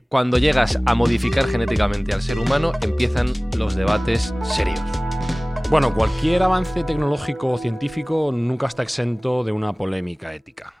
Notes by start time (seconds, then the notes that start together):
0.35 E1, kick, closed hi-hat
0.44 tambourine
0.53 closed hi-hat
0.70 B1, closed hi-hat
0.88 closed hi-hat
1.06 snare, closed hi-hat
1.23 G4
1.33 kick, tambourine
1.41 closed hi-hat
1.68 low woodblock
1.76 E1, kick, closed hi-hat
1.94 closed hi-hat
2.11 E1, closed hi-hat
2.29 G4, closed hi-hat
2.47 snare, closed hi-hat
2.74 low woodblock
2.82 D2, closed hi-hat
3.00 tambourine
3.17 E1 B3 E4 B4 F#5, kick, closed hi-hat
3.27 tambourine
3.35 closed hi-hat
3.52 B1, closed hi-hat
3.70 closed hi-hat
3.88 E4, snare, closed hi-hat
4.15 kick, tambourine
4.23 closed hi-hat
4.41 A4
4.50 low woodblock
4.58 E1 E4, kick, closed hi-hat
4.76 closed hi-hat, tambourine
4.94 E1, closed hi-hat
5.11 closed hi-hat
5.21 snare
5.29 snare, closed hi-hat
5.56 low woodblock
5.64 E1 B4, closed hi-hat
5.82 closed hi-hat, tambourine
6.00 E1 E4 B4 F#5, kick, crash